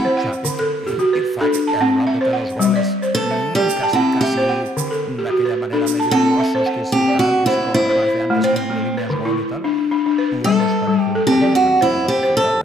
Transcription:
Already playing: E4 E5
0.05 C5
0.17 F#5
0.33 shaker
0.45 D3, shaker
0.59 A4
0.86 G4, shaker
0.99 F#4, shaker
1.13 B4
1.41 D4 A4
1.53 shaker
1.67 A5
1.81 C4 F#5
2.07 E5
2.21 C5
2.33 F#5
2.49 shaker
2.59 G3, shaker
2.76 D5
3.02 C5, shaker
3.14 A4 B4, shaker
3.31 E5
3.55 G4 D5
3.69 shaker
3.83 A5
3.93 C4 E4 F#5
4.21 G4 E5
4.37 C5
4.49 F#5
4.65 shaker
4.77 D3, shaker
4.91 A4, shaker
5.18 G4
5.30 F#4
5.45 B4
5.73 D4 A4
5.87 shaker
6.00 A5, shaker
6.11 C4 A4 F#5
6.40 E5
6.55 C5
6.66 F#5
6.92 C4 G4
7.08 D5
7.19 F#4
7.46 E4 C5
7.74 E4 C5
7.89 C5
8.02 C5
8.30 A3
8.44 C4 C5
8.56 C4
8.70 A3
8.97 B4
9.10 D3
9.25 E4
9.64 D4
9.91 D4
10.06 D4
10.18 B4
10.44 G3 A4
10.60 B4
10.87 G3
11.01 G4
11.15 A4
11.27 C4 G4
11.41 D5
11.55 F#4
11.81 E4 C5
12.08 G4 C5
12.23 C5
12.36 A4 C5

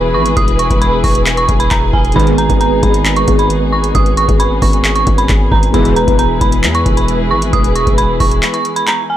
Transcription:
Already playing: E1 E3 G#3 B3 E4 G#4 B4 B5
0.14 G#1 C#6
0.26 closed hi-hat
0.37 E1 D#6, kick, closed hi-hat
0.48 closed hi-hat
0.59 C#6, closed hi-hat
0.70 E1, kick, closed hi-hat
0.81 B5, closed hi-hat
1.04 E1 C#6, kick, open hi-hat
1.15 closed hi-hat
1.26 clap, closed hi-hat
1.37 C#6, closed hi-hat
1.49 E1, kick, closed hi-hat
1.60 B5, closed hi-hat
1.71 E1 A#5, kick, clap, closed hi-hat
1.93 E1 G#5, kick
2.05 closed hi-hat
2.12 G#1 G#2 B2 D#3 G#3 B3 D#4 B5, kick, closed hi-hat
2.16 G#4 B4, closed hi-hat
2.27 closed hi-hat
2.38 A#5, closed hi-hat
2.49 G#1, kick, closed hi-hat
2.61 A#5, closed hi-hat
2.83 G#1 B5, kick, closed hi-hat
2.94 closed hi-hat
3.05 clap, closed hi-hat
3.16 C#6, closed hi-hat
3.28 G#1, kick, closed hi-hat
3.39 B5, closed hi-hat
3.50 closed hi-hat
3.72 C#6
3.84 closed hi-hat
3.95 G#1 C#4 D#6, kick, closed hi-hat
4.06 closed hi-hat
4.17 C#6, closed hi-hat
4.29 G#1, kick, closed hi-hat
4.40 B5, closed hi-hat
4.62 G#1 C#6, kick, open hi-hat
4.73 closed hi-hat
4.85 clap, closed hi-hat
4.96 C#6, closed hi-hat
5.07 G#1, kick, closed hi-hat
5.18 B5, closed hi-hat
5.29 G#1, kick, clap, closed hi-hat
5.52 G#1 A#5, kick
5.63 closed hi-hat
5.72 E1 G#2 B2 E3 G#3 B3 E4 G#4 B4 B5, kick, closed hi-hat
5.85 closed hi-hat
5.96 A#5, closed hi-hat
6.08 E1, kick, closed hi-hat
6.19 A#5, closed hi-hat
6.41 E1 B5, kick, closed hi-hat
6.52 closed hi-hat
6.64 E2, clap, closed hi-hat
6.75 C#6, closed hi-hat
6.86 E1, kick, closed hi-hat
6.97 B5, closed hi-hat
7.08 closed hi-hat
7.31 G#1 C#6
7.42 closed hi-hat
7.53 E1 D#6, kick, closed hi-hat
7.64 closed hi-hat
7.76 C#6, closed hi-hat
7.87 E1, kick, closed hi-hat
7.98 B5, closed hi-hat
8.20 E1 C#6, kick, open hi-hat
8.31 closed hi-hat
8.43 clap, closed hi-hat
8.54 C#6, closed hi-hat
8.65 closed hi-hat
8.76 B5, closed hi-hat
8.87 A#5, clap, closed hi-hat
9.10 G#5

